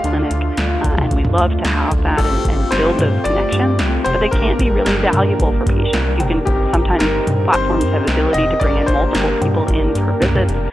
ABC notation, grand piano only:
X:1
M:4/4
L:1/8
Q:1/4=112
K:Gm
V:1 name="Grand piano"
f4- f z3 | A2 c2 d2 z c | B2 B4- B z | G2 B2 c2 z e |
d c B4- B z |]